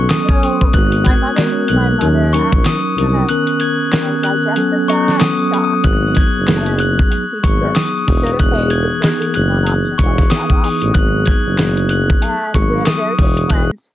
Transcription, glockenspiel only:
0, 0, Header, 1, 2, 480
1, 0, Start_track
1, 0, Key_signature, 5, "minor"
1, 0, Tempo, 638298
1, 553, Time_signature, 4, 2, 24, 8
1, 10314, End_track
2, 0, Start_track
2, 0, Title_t, "Glockenspiel"
2, 0, Program_c, 0, 9
2, 73, Note_on_c, 0, 87, 94
2, 79, Note_on_c, 0, 99, 72
2, 289, Note_off_c, 0, 87, 0
2, 292, Note_off_c, 0, 99, 0
2, 556, Note_on_c, 0, 90, 114
2, 563, Note_on_c, 0, 102, 83
2, 771, Note_off_c, 0, 90, 0
2, 775, Note_off_c, 0, 102, 0
2, 801, Note_on_c, 0, 92, 82
2, 808, Note_on_c, 0, 104, 67
2, 1249, Note_off_c, 0, 92, 0
2, 1253, Note_off_c, 0, 104, 0
2, 1270, Note_on_c, 0, 90, 81
2, 1274, Note_on_c, 0, 102, 66
2, 1723, Note_off_c, 0, 90, 0
2, 1725, Note_off_c, 0, 102, 0
2, 1751, Note_on_c, 0, 85, 79
2, 1756, Note_on_c, 0, 97, 58
2, 1968, Note_off_c, 0, 85, 0
2, 1971, Note_off_c, 0, 97, 0
2, 2001, Note_on_c, 0, 87, 80
2, 2007, Note_on_c, 0, 99, 72
2, 2214, Note_off_c, 0, 87, 0
2, 2217, Note_off_c, 0, 99, 0
2, 2475, Note_on_c, 0, 90, 110
2, 2480, Note_on_c, 0, 102, 85
2, 2690, Note_off_c, 0, 90, 0
2, 2693, Note_off_c, 0, 102, 0
2, 2711, Note_on_c, 0, 92, 81
2, 2719, Note_on_c, 0, 104, 68
2, 3164, Note_off_c, 0, 92, 0
2, 3168, Note_off_c, 0, 104, 0
2, 3187, Note_on_c, 0, 90, 91
2, 3194, Note_on_c, 0, 102, 65
2, 3641, Note_off_c, 0, 90, 0
2, 3645, Note_off_c, 0, 102, 0
2, 3672, Note_on_c, 0, 85, 76
2, 3679, Note_on_c, 0, 97, 60
2, 3889, Note_off_c, 0, 85, 0
2, 3893, Note_off_c, 0, 97, 0
2, 3915, Note_on_c, 0, 87, 89
2, 3922, Note_on_c, 0, 99, 72
2, 4130, Note_off_c, 0, 87, 0
2, 4134, Note_off_c, 0, 99, 0
2, 4394, Note_on_c, 0, 90, 102
2, 4398, Note_on_c, 0, 102, 84
2, 4610, Note_off_c, 0, 90, 0
2, 4612, Note_off_c, 0, 102, 0
2, 4636, Note_on_c, 0, 92, 73
2, 4642, Note_on_c, 0, 104, 62
2, 5086, Note_off_c, 0, 92, 0
2, 5089, Note_off_c, 0, 104, 0
2, 5114, Note_on_c, 0, 90, 89
2, 5120, Note_on_c, 0, 102, 64
2, 5565, Note_off_c, 0, 90, 0
2, 5568, Note_off_c, 0, 102, 0
2, 5591, Note_on_c, 0, 85, 73
2, 5595, Note_on_c, 0, 97, 52
2, 5808, Note_off_c, 0, 85, 0
2, 5811, Note_off_c, 0, 97, 0
2, 5832, Note_on_c, 0, 87, 84
2, 5838, Note_on_c, 0, 99, 63
2, 6049, Note_off_c, 0, 87, 0
2, 6052, Note_off_c, 0, 99, 0
2, 6317, Note_on_c, 0, 90, 105
2, 6323, Note_on_c, 0, 102, 80
2, 6531, Note_off_c, 0, 90, 0
2, 6535, Note_off_c, 0, 102, 0
2, 6547, Note_on_c, 0, 92, 84
2, 6552, Note_on_c, 0, 104, 63
2, 7001, Note_off_c, 0, 92, 0
2, 7004, Note_off_c, 0, 104, 0
2, 7033, Note_on_c, 0, 90, 82
2, 7040, Note_on_c, 0, 102, 61
2, 7485, Note_off_c, 0, 90, 0
2, 7488, Note_off_c, 0, 102, 0
2, 7504, Note_on_c, 0, 85, 68
2, 7511, Note_on_c, 0, 97, 59
2, 7724, Note_off_c, 0, 85, 0
2, 7728, Note_off_c, 0, 97, 0
2, 7748, Note_on_c, 0, 87, 87
2, 7753, Note_on_c, 0, 99, 67
2, 7966, Note_off_c, 0, 87, 0
2, 7969, Note_off_c, 0, 99, 0
2, 8227, Note_on_c, 0, 90, 112
2, 8234, Note_on_c, 0, 102, 82
2, 8446, Note_off_c, 0, 90, 0
2, 8450, Note_off_c, 0, 102, 0
2, 8470, Note_on_c, 0, 92, 78
2, 8476, Note_on_c, 0, 104, 61
2, 8923, Note_off_c, 0, 92, 0
2, 8926, Note_off_c, 0, 104, 0
2, 8951, Note_on_c, 0, 90, 85
2, 8955, Note_on_c, 0, 102, 61
2, 9403, Note_off_c, 0, 90, 0
2, 9406, Note_off_c, 0, 102, 0
2, 9436, Note_on_c, 0, 85, 74
2, 9442, Note_on_c, 0, 97, 57
2, 9651, Note_off_c, 0, 85, 0
2, 9654, Note_off_c, 0, 97, 0
2, 9674, Note_on_c, 0, 87, 91
2, 9680, Note_on_c, 0, 99, 64
2, 9890, Note_off_c, 0, 87, 0
2, 9893, Note_off_c, 0, 99, 0
2, 10157, Note_on_c, 0, 90, 112
2, 10165, Note_on_c, 0, 102, 81
2, 10314, Note_off_c, 0, 90, 0
2, 10314, Note_off_c, 0, 102, 0
2, 10314, End_track
0, 0, End_of_file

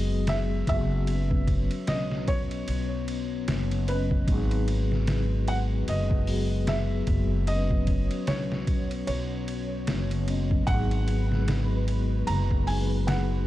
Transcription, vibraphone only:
0, 0, Header, 1, 2, 480
1, 0, Start_track
1, 0, Key_signature, 5, "minor"
1, 0, Tempo, 800000
1, 648, Time_signature, 4, 2, 24, 8
1, 8076, End_track
2, 0, Start_track
2, 0, Title_t, "Vibraphone"
2, 0, Program_c, 0, 11
2, 0, Control_c, 0, 64, 127
2, 0, Note_on_c, 0, 54, 98
2, 0, Note_on_c, 0, 59, 93
2, 0, Note_on_c, 0, 66, 91
2, 0, Note_on_c, 0, 68, 100
2, 380, Note_off_c, 0, 54, 0
2, 385, Note_off_c, 0, 59, 0
2, 388, Note_off_c, 0, 66, 0
2, 392, Note_off_c, 0, 68, 0
2, 395, Note_on_c, 0, 54, 86
2, 405, Note_on_c, 0, 59, 82
2, 421, Note_on_c, 0, 66, 101
2, 618, Note_off_c, 0, 54, 0
2, 623, Note_off_c, 0, 59, 0
2, 626, Note_on_c, 0, 54, 72
2, 631, Note_off_c, 0, 66, 0
2, 642, Note_on_c, 0, 59, 69
2, 656, Control_c, 0, 64, 0
2, 660, Note_on_c, 0, 61, 68
2, 675, Note_on_c, 0, 71, 82
2, 778, Control_c, 0, 64, 127
2, 2293, Note_off_c, 0, 54, 0
2, 2301, Note_off_c, 0, 59, 0
2, 2310, Note_off_c, 0, 61, 0
2, 2318, Note_off_c, 0, 71, 0
2, 2318, Note_on_c, 0, 54, 84
2, 2326, Note_on_c, 0, 59, 82
2, 2335, Note_on_c, 0, 61, 76
2, 2344, Note_on_c, 0, 75, 90
2, 2536, Note_off_c, 0, 54, 0
2, 2543, Note_off_c, 0, 59, 0
2, 2544, Note_on_c, 0, 54, 82
2, 2548, Note_off_c, 0, 61, 0
2, 2552, Note_off_c, 0, 75, 0
2, 2562, Note_on_c, 0, 59, 74
2, 2575, Control_c, 0, 64, 0
2, 2577, Note_on_c, 0, 63, 82
2, 2592, Note_on_c, 0, 68, 95
2, 2683, Control_c, 0, 64, 127
2, 3732, Note_off_c, 0, 54, 0
2, 3741, Note_off_c, 0, 59, 0
2, 3749, Note_off_c, 0, 63, 0
2, 3754, Note_on_c, 0, 54, 96
2, 3756, Note_off_c, 0, 68, 0
2, 3764, Note_on_c, 0, 59, 89
2, 3772, Note_on_c, 0, 66, 89
2, 3780, Note_on_c, 0, 68, 104
2, 4217, Note_off_c, 0, 54, 0
2, 4222, Note_off_c, 0, 59, 0
2, 4226, Note_off_c, 0, 66, 0
2, 4230, Note_off_c, 0, 68, 0
2, 4236, Note_on_c, 0, 54, 88
2, 4243, Note_on_c, 0, 59, 84
2, 4262, Note_on_c, 0, 66, 95
2, 4458, Note_off_c, 0, 54, 0
2, 4462, Note_off_c, 0, 59, 0
2, 4466, Note_on_c, 0, 54, 78
2, 4471, Note_off_c, 0, 66, 0
2, 4483, Note_on_c, 0, 59, 72
2, 4496, Control_c, 0, 64, 0
2, 4499, Note_on_c, 0, 61, 71
2, 4517, Note_on_c, 0, 71, 83
2, 4593, Control_c, 0, 64, 127
2, 6133, Note_off_c, 0, 54, 0
2, 6142, Note_off_c, 0, 59, 0
2, 6150, Note_off_c, 0, 61, 0
2, 6156, Note_on_c, 0, 54, 81
2, 6159, Note_off_c, 0, 71, 0
2, 6165, Note_on_c, 0, 59, 79
2, 6173, Note_on_c, 0, 61, 73
2, 6180, Note_on_c, 0, 75, 93
2, 6377, Note_off_c, 0, 54, 0
2, 6383, Note_off_c, 0, 59, 0
2, 6384, Note_on_c, 0, 54, 80
2, 6387, Note_off_c, 0, 61, 0
2, 6390, Note_off_c, 0, 75, 0
2, 6402, Note_on_c, 0, 59, 80
2, 6416, Control_c, 0, 64, 0
2, 6416, Note_on_c, 0, 63, 75
2, 6433, Note_on_c, 0, 68, 92
2, 6528, Control_c, 0, 64, 127
2, 7572, Note_off_c, 0, 54, 0
2, 7581, Note_off_c, 0, 59, 0
2, 7588, Note_off_c, 0, 63, 0
2, 7597, Note_off_c, 0, 68, 0
2, 7598, Note_on_c, 0, 54, 98
2, 7606, Note_on_c, 0, 59, 89
2, 7613, Note_on_c, 0, 63, 87
2, 7621, Note_on_c, 0, 68, 108
2, 8059, Note_off_c, 0, 54, 0
2, 8063, Note_off_c, 0, 59, 0
2, 8067, Note_off_c, 0, 63, 0
2, 8071, Note_off_c, 0, 68, 0
2, 8076, End_track
0, 0, End_of_file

